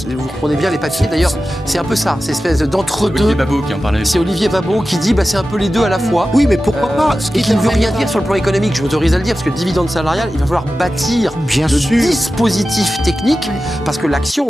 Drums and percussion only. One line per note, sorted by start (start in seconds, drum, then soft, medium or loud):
0.04 pandeiro soft
0.04 shaker soft
0.04 surdo soft
0.19 pandeiro medium
0.19 tamborim medium
0.34 pandeiro medium
0.34 tamborim medium
0.34 shaker medium
0.34 surdo soft
0.52 pandeiro medium
0.52 shaker medium
0.52 surdo medium
0.69 pandeiro soft
0.69 shaker soft
0.84 pandeiro medium
0.84 tamborim medium
1.00 pandeiro medium
1.00 shaker medium
1.00 surdo soft
1.18 pandeiro medium
1.18 shaker medium
1.18 surdo loud
1.35 pandeiro soft
1.35 tamborim medium
1.35 shaker soft
1.50 pandeiro medium
1.50 tamborim medium
1.50 shaker medium
1.65 pandeiro medium
1.65 tamborim medium
1.65 shaker medium
1.65 surdo soft
1.84 pandeiro medium
1.84 tamborim medium
1.84 shaker medium
1.84 surdo medium
2.00 pandeiro soft
2.00 tamborim medium
2.00 shaker soft
2.15 pandeiro medium
2.15 shaker medium
2.15 surdo soft
2.31 pandeiro medium
2.31 tamborim medium
2.31 shaker medium
2.49 pandeiro medium
2.49 tamborim medium
2.49 shaker medium
2.49 surdo loud
2.67 pandeiro soft
2.67 shaker soft
2.67 surdo soft
2.82 pandeiro medium
2.82 tamborim medium
2.82 shaker medium
2.97 pandeiro medium
2.97 tamborim medium
2.97 shaker medium
2.97 surdo soft
3.16 pandeiro medium
3.16 shaker medium
3.16 surdo medium
3.33 pandeiro soft
3.33 shaker soft
3.47 pandeiro medium
3.47 tamborim medium
3.63 pandeiro medium
3.63 shaker medium
3.63 surdo soft
3.80 pandeiro medium
3.80 shaker medium
3.80 surdo loud
3.98 pandeiro soft
3.98 tamborim medium
3.98 shaker soft
4.12 pandeiro medium
4.12 tamborim medium
4.27 pandeiro medium
4.27 tamborim medium
4.27 shaker medium
4.27 surdo soft
4.45 pandeiro medium
4.45 tamborim medium
4.45 shaker medium
4.45 surdo medium
4.63 pandeiro soft
4.63 tamborim medium
4.63 shaker soft
4.77 pandeiro medium
4.77 shaker medium
4.77 surdo soft
4.93 pandeiro medium
4.93 tamborim medium
4.93 shaker medium
5.11 pandeiro medium
5.11 tamborim medium
5.11 shaker medium
5.11 surdo loud
5.29 pandeiro soft
5.29 shaker soft
5.29 surdo soft
5.44 pandeiro medium
5.44 tamborim medium
5.44 shaker medium
5.59 pandeiro medium
5.59 tamborim medium
5.59 shaker medium
5.59 surdo soft
5.77 pandeiro medium
5.77 shaker medium
5.77 surdo medium
5.93 pandeiro soft
5.93 shaker soft
6.08 pandeiro medium
6.08 tamborim medium
6.24 pandeiro medium
6.24 shaker medium
6.24 surdo soft
6.42 pandeiro medium
6.42 shaker medium
6.42 surdo loud
6.58 pandeiro soft
6.58 tamborim medium
6.58 shaker soft
6.73 pandeiro medium
6.73 tamborim medium
6.73 shaker medium
6.89 pandeiro medium
6.89 tamborim medium
6.89 shaker medium
6.89 surdo soft
7.07 pandeiro medium
7.07 tamborim medium
7.07 shaker medium
7.07 surdo medium
7.24 pandeiro soft
7.24 tamborim medium
7.24 shaker soft
7.39 pandeiro medium
7.55 pandeiro medium
7.55 tamborim medium
7.55 shaker medium
7.72 pandeiro medium
7.72 tamborim medium
7.72 shaker medium
7.72 surdo loud
7.90 pandeiro soft
7.90 shaker soft
7.90 surdo soft
8.04 pandeiro medium
8.04 tamborim medium
8.19 pandeiro medium
8.19 tamborim medium
8.19 shaker medium
8.19 surdo soft
8.37 pandeiro medium
8.37 shaker medium
8.37 surdo medium
8.55 pandeiro soft
8.55 shaker soft
8.69 pandeiro medium
8.69 tamborim medium
8.85 pandeiro medium
8.85 shaker medium
8.85 surdo soft
9.03 pandeiro loud
9.03 shaker medium
9.03 surdo loud
9.21 pandeiro soft
9.21 tamborim medium
9.21 shaker soft
9.35 pandeiro medium
9.35 tamborim medium
9.51 pandeiro medium
9.51 tamborim medium
9.51 shaker medium
9.51 surdo soft
9.69 pandeiro medium
9.69 tamborim medium
9.69 shaker medium
9.69 surdo medium
9.87 pandeiro soft
9.87 tamborim medium
9.87 shaker soft
10.02 pandeiro medium
10.02 surdo soft
10.17 pandeiro medium
10.17 tamborim medium
10.17 shaker medium
10.35 pandeiro medium
10.35 tamborim medium
10.35 shaker medium
10.35 surdo loud
10.53 pandeiro soft
10.53 shaker soft
10.53 surdo soft
10.67 pandeiro medium
10.67 tamborim medium
10.67 shaker medium
10.83 pandeiro medium
10.83 tamborim medium
10.83 shaker medium
10.83 surdo soft
11.01 pandeiro medium
11.01 shaker medium
11.01 surdo medium
11.18 pandeiro soft
11.18 shaker soft
11.33 pandeiro medium
11.33 tamborim medium
11.33 shaker medium
11.49 pandeiro medium
11.49 shaker medium
11.49 surdo soft
11.67 pandeiro medium
11.67 shaker medium
11.67 surdo loud
11.84 pandeiro soft
11.84 tamborim medium
11.84 shaker soft
11.99 pandeiro medium
11.99 tamborim medium
12.15 pandeiro medium
12.15 tamborim medium
12.15 shaker medium
12.15 surdo soft
12.34 pandeiro medium
12.34 tamborim medium
12.34 shaker medium
12.34 surdo medium
12.51 pandeiro soft
12.51 tamborim medium
12.51 shaker soft
12.66 pandeiro medium
12.66 shaker medium
12.66 surdo soft
12.82 pandeiro medium
12.82 tamborim medium
12.82 shaker medium
12.99 pandeiro medium
12.99 tamborim medium
12.99 shaker medium
12.99 surdo loud
13.17 pandeiro soft
13.17 shaker soft
13.17 surdo soft
13.31 pandeiro medium
13.31 tamborim medium
13.31 shaker medium
13.47 pandeiro medium
13.47 tamborim medium
13.47 shaker medium
13.47 surdo soft
13.66 pandeiro medium
13.66 shaker medium
13.66 surdo medium
13.83 pandeiro soft
13.83 shaker soft
13.97 pandeiro medium
13.97 tamborim medium
14.13 pandeiro medium
14.13 shaker medium
14.13 surdo soft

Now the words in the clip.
vous reprenez bien les papiers d'ailleurs, c'est un peu ça, c'est espèce d'entre-deux. Olivier Babot qui en parlait. C'est Olivier Babot qui dit, bah, c'est un peu les deux à la fois. Oui, mais pourquoi pas Et qui ne veut rien dire sur le économique, je vous autorise à le dire, parce que dividende salarial, il va falloir bâtir Bien le sûr. dispositif technique, parce que l'action,